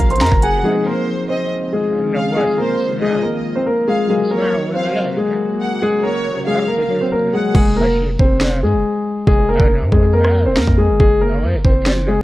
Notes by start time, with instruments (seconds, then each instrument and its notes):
Already playing: ambient pad C#3 F#3 A#3 F#4, tine electric piano F#3 C#4 F#4 A#4
0.00 808-style bass A#1
0.10 grand piano C5 C6, closed hi-hat
0.15 closed hi-hat
0.21 808-style bass F#2, grand piano A#4 A#5, snare, closed hi-hat
0.26 closed hi-hat
0.32 808-style bass F#1, kick, cross-stick
0.42 grand piano G#4 G#5, violin section F#5, closed hi-hat
0.62 ambient pad D#3 G#3 C4 F4, tine electric piano F3 C4 D#4, grand piano G#3 G#4
0.67 tine electric piano G#4
0.85 grand piano A#3 A#4, violin section C5
1.29 grand piano C4 C5, violin section D#5
1.73 grand piano G#3 G#4
2.15 violin section F5
2.37 grand piano G#3 G#4
2.58 grand piano A#3 A#4, violin section C5
3.01 grand piano G#3 G#4, violin section D#5
3.23 grand piano A#3 A#4
3.55 grand piano C4 C5
3.66 grand piano A#3 A#4
3.88 grand piano G#3 G#4, violin section F5
4.07 ambient pad C#3 F#3 A#3 F#4, tine electric piano F#3 F#4 A#4, grand piano G#3 G#4
4.31 grand piano A#3 A#4, violin section C#5
4.74 grand piano C4 C5, violin section F5
5.17 grand piano G#3 G#4
5.60 violin section F#5
5.82 grand piano G#3 G#4
6.03 grand piano A#3 A#4, violin section C#5
6.47 grand piano G#3 G#4, violin section F5
6.68 grand piano A#3 A#4
6.88 tine electric piano F#3 F#4 A#4 C#5
7.01 grand piano C4 C5
7.12 grand piano A#3 A#4
7.33 grand piano G#3 G#4, violin section F#5
7.54 808-style bass F1, grand piano G#3 G#4, kick, crash
7.76 grand piano A#3 A#4
8.19 808-style bass F1, grand piano C4 C5, kick
8.41 snare
8.62 808-style bass G#2, grand piano G#3 G#4
8.73 808-style bass F1
9.27 808-style bass F1, grand piano G#3 G#4, kick
9.49 grand piano A#3 A#4
9.60 808-style bass F1, kick
9.81 808-style bass G#2
9.92 808-style bass F2, grand piano G#3 G#4, kick
10.13 grand piano A#3 A#4
10.24 cross-stick
10.46 808-style bass D#1, grand piano C4 C5
10.57 808-style bass F2, grand piano A#3 A#4, snare
10.67 808-style bass F2, kick
10.78 grand piano G#3 G#4
10.89 808-style bass F#1
11.00 808-style bass F#1, grand piano G#3 G#4, kick
11.21 grand piano A#3 A#4
11.43 808-style bass F#2
11.54 808-style bass F#1
11.65 808-style bass F#1, grand piano C4 C5, kick
11.86 snare
12.08 grand piano G#3 G#4